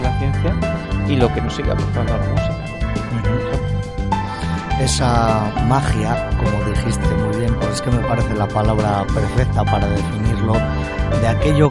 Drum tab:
CC |----------------|----------------|x---------------|----------------|
HH |xxx-xxxxxxx-xxxx|xxxxxxx-xxxxxx--|-xxxxxx-x-xxxxx-|xxxxx-x-xxxxxxo-|
SD |----oo-o----o--o|----o--o---oo-oo|-o--oo------o---|----o------oo---|
BD |o--o--o-o--o--o-|o--o--o-o--o----|o--o--o-o--o--o-|o--o--o-o--o--o-|

CC |----------------|
HH |xxxxxxx-x-xxxxx-|
SD |---oo------oo---|
BD |o--o--o-o--o--o-|